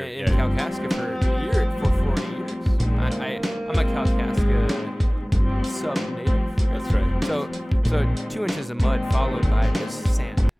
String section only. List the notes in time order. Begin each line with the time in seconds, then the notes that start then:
0.27 A2 F3 G3 C4
1.19 A2 F3 G3 C4
1.52 A2 F3 G3 C4
2.78 A#2 D#3 G#3 C4
3.73 A#2 D#3 G#3 C4
5.32 A2 F3 G3 C4
6.24 A2 F3 G3 C4
6.58 A2 F3 G3 C4
7.83 A#2 D#3 G#3 C4
8.78 A#2 D#3 G#3 C4
10.37 A2 F3 G3 C4